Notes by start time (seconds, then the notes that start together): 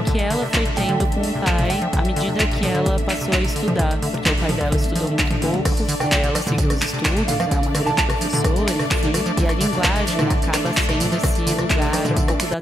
Already playing: A3 D4 A4 D5 E5
0.07 D3, kick, closed hi-hat
0.19 closed hi-hat
0.30 D3, open hi-hat
0.42 C3
0.54 F4, kick, clap, closed hi-hat
0.65 C3, closed hi-hat
0.77 F3 G5, mid tom, open hi-hat
0.89 D3, closed hi-hat
1.00 kick, closed hi-hat
1.12 D4, closed hi-hat
1.23 C3, open hi-hat
1.35 C3
1.47 F4, kick, clap, closed hi-hat
1.58 C3, closed hi-hat, mid tom
1.70 D3 G5, open hi-hat
1.82 F3, closed hi-hat
1.93 D3, kick, closed hi-hat
2.05 closed hi-hat
2.16 D3, open hi-hat
2.28 C3
2.40 F4, kick, clap, closed hi-hat
2.51 C3, closed hi-hat
2.63 F3, mid tom, open hi-hat
2.75 D3, closed hi-hat
2.86 kick, closed hi-hat
2.98 D4, closed hi-hat
3.09 C3, clap, open hi-hat
3.21 C3
3.33 F4, kick, clap, closed hi-hat
3.44 C3, closed hi-hat
3.56 D3, open hi-hat
3.68 F3, closed hi-hat, mid tom
3.79 D3, kick, closed hi-hat
3.91 closed hi-hat
4.02 D3, open hi-hat
4.14 C3, closed hi-hat
4.26 F4, kick, clap, closed hi-hat
4.37 C3, open hi-hat
4.49 F3, mid tom, open hi-hat
4.61 D3, kick, closed hi-hat
4.72 kick, closed hi-hat
4.84 D4, closed hi-hat
4.95 F3, open hi-hat
5.07 D3, closed hi-hat
5.19 D3, kick, clap, closed hi-hat
5.30 F3, closed hi-hat, mid tom
5.42 D3, open hi-hat, high tom
5.54 C3, closed hi-hat, mid tom
5.65 D3 A3 D4 D5, kick, cross-stick, closed hi-hat, crash, tambourine
5.77 closed hi-hat, tambourine
5.88 D3, open hi-hat, tambourine
5.96 A4
6.00 C3 G5, cross-stick, tambourine
6.12 F4, kick, clap, closed hi-hat, tambourine
6.24 C3, closed hi-hat, tambourine
6.35 F3, cross-stick, open hi-hat, tambourine
6.47 D3 E5, closed hi-hat, mid tom, tambourine
6.58 kick, closed hi-hat, tambourine
6.70 D4, cross-stick, closed hi-hat, tambourine
6.81 C3, finger snap, clap, open hi-hat, tambourine
6.93 C3, tambourine
7.05 F4, finger snap, kick, cross-stick, clap, closed hi-hat, tambourine
7.17 C3, closed hi-hat, tambourine
7.28 D3 F5, mid tom, open hi-hat, tambourine
7.40 F3 F5, cross-stick, closed hi-hat, tambourine
7.51 D3, kick, closed hi-hat, tambourine
7.63 closed hi-hat, tambourine
7.75 D3, cross-stick, open hi-hat, tambourine
7.86 C3 A5, tambourine
7.98 F4 A5, kick, clap, closed hi-hat, tambourine
8.10 C3, cross-stick, closed hi-hat, tambourine
8.21 F3, open hi-hat, tambourine
8.33 D3, closed hi-hat, mid tom, tambourine
8.44 kick, cross-stick, closed hi-hat, tambourine
8.56 D4, closed hi-hat, tambourine
8.68 C3, finger snap, open hi-hat, tambourine
8.79 C3, cross-stick, tambourine
8.91 F4, finger snap, kick, clap, closed hi-hat, tambourine
9.03 C3, closed hi-hat, tambourine
9.14 D3, cross-stick, open hi-hat, tambourine
9.26 F3, closed hi-hat, tambourine
9.37 D3, kick, closed hi-hat, tambourine
9.49 cross-stick, closed hi-hat, tambourine
9.61 D3, open hi-hat, tambourine
9.73 C3, tambourine
9.84 F4, kick, cross-stick, clap, closed hi-hat, tambourine
9.96 C3, closed hi-hat, tambourine
10.07 F3, open hi-hat, tambourine
10.19 D3, cross-stick, closed hi-hat, mid tom, tambourine
10.30 kick, closed hi-hat, tambourine
10.42 D4, closed hi-hat, tambourine
10.54 C3, finger snap, cross-stick, clap, open hi-hat, tambourine
10.65 C3, tambourine
10.77 F4, finger snap, kick, clap, closed hi-hat, tambourine
10.89 C3, cross-stick, closed hi-hat, tambourine
11.00 D3, mid tom, open hi-hat, tambourine
11.12 F3, closed hi-hat, tambourine
11.23 D3, kick, cross-stick, closed hi-hat, tambourine
11.35 closed hi-hat, tambourine
11.47 D3, open hi-hat, tambourine
11.58 C3, cross-stick, closed hi-hat, tambourine
11.70 F4, kick, clap, closed hi-hat, tambourine
11.82 C3, closed hi-hat, tambourine
11.93 F3, cross-stick, open hi-hat, tambourine
12.05 D3, closed hi-hat, mid tom, tambourine
12.16 kick, closed hi-hat, tambourine
12.28 D4, cross-stick, closed hi-hat, tambourine
12.40 C3, finger snap, open hi-hat, tambourine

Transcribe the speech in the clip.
que ela foi tendo com o pai à medida que ela passou a estudar, porque o pai dela estudou muito pouco, é, ela seguiu os estudos, é uma grande professora, enfim, e a linguagem acaba sendo esse lugar um pouco da